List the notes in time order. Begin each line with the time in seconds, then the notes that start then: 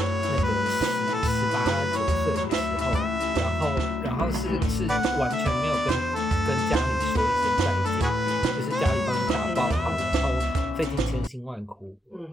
Already playing: F#2 A2 F#3
0.01 C#5
0.22 A2 E3, snare, closed hi-hat
0.37 G2 A2 F#3, kick, closed hi-hat
0.43 B4
0.65 A2 F#3, snare, closed hi-hat
0.80 A2 B2 F#3, snare, closed hi-hat
1.07 A2 E3, snare, closed hi-hat
1.14 A4
1.22 A2 E3, kick, closed hi-hat
1.28 B4
1.49 A2 E3, snare, closed hi-hat
1.64 F#2 A2 F#3, snare, closed hi-hat
1.91 A2 E3, snare, closed hi-hat
1.96 C#5
2.07 E2 A2 F#3, kick, closed hi-hat
2.34 A2 F#3 C#5, snare, closed hi-hat
2.49 D2 A2 F#3 E5, snare, closed hi-hat
2.76 A2 E3, closed hi-hat
2.80 E5, snare
2.91 C#2 A2 E3 E5, kick, closed hi-hat
3.20 A2 E3, snare, closed hi-hat
3.34 E2 A2 F#3, snare, closed hi-hat
3.62 A2 E3, snare, closed hi-hat
3.76 C#2 A2 F#3, kick, snare
4.04 A2 F#3, high tom
4.19 B1 A2 F#3, mid tom
4.34 mid tom
4.45 A2 E3
4.61 A1 D3 A3, kick, snare, closed hi-hat
4.88 D3 A3 B4 D5 F#5, snare, closed hi-hat
5.03 C2 D3 B3, snare, closed hi-hat
5.30 D3 A3 E5, muted upright bass stroke, snare, closed hi-hat
5.45 D2 D3 B3 D5, kick, snare, closed hi-hat
5.72 D3 B3, snare, closed hi-hat
5.88 E2 D3 B3 C5, snare, closed hi-hat
6.16 D3 A3 A4, snare, closed hi-hat
6.31 F#2 D3 A3, kick, closed hi-hat
6.57 D3 A3, snare, closed hi-hat
6.72 D2 D3 B3 C5, snare, closed hi-hat
6.99 D3 A3, snare, closed hi-hat
7.15 E2 D3 B3 B4, kick, snare, closed hi-hat
7.42 D3 B3, snare, closed hi-hat
7.57 F#2 D3 B3, snare, closed hi-hat
7.85 D3 A3 A4, snare, closed hi-hat
8.00 A2 E3 F#4 G#4 B4, kick, snare, closed hi-hat
8.26 A2 E3, snare, closed hi-hat
8.42 A2 B2 F#3, snare, closed hi-hat
8.70 A2 E3 C#5, snare, closed hi-hat
8.85 G2 A2 F#3, kick, snare, closed hi-hat
9.11 A2 F#3 B4, snare, closed hi-hat
9.27 D2 A2 F#3 E5, snare, closed hi-hat
9.55 A2 E3 E5, snare, closed hi-hat
9.70 E2 B2 E5, kick, snare, closed hi-hat
9.98 E2 B2, snare, closed hi-hat
10.12 C#2 E2 C#3, snare, closed hi-hat
10.40 E2 B2, snare, closed hi-hat
10.55 B1 E2 C#3, kick, snare, closed hi-hat
10.82 E2 C#3, snare, closed hi-hat
10.97 A1 E2 C#3, snare, closed hi-hat
11.23 E2 B2, closed hi-hat